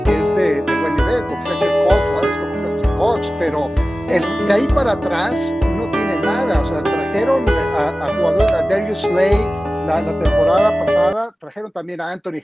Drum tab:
BD |o--o--o--o--|o--o--o--o--|o--o--o--o--|